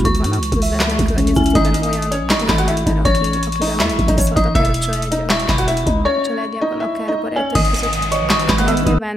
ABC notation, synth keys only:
X:1
M:4/4
L:1/8
Q:1/4=160
K:G#phr
V:1 name="Synth keys"
E,3 e2 G, C E | z8 | z8 | z8 |
z8 | D,3 d2 G, B, D |]